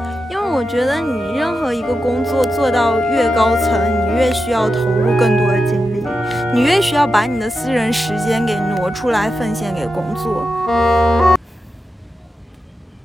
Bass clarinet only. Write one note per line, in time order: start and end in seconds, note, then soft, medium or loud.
0.00 0.24 D#2 medium
0.41 1.65 F#2 medium
1.81 3.00 F2 medium
3.15 4.39 D#2 medium
4.57 5.87 B2 medium
6.04 7.38 A#2 medium
7.55 8.90 D#3 medium
9.08 10.48 D#3 medium
10.67 11.36 D#2 loud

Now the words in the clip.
因为我觉得你任何一个工作做到越高层，你越需要投入更多的精力，你越需要把你的私人时间给挪出来奉献给工作。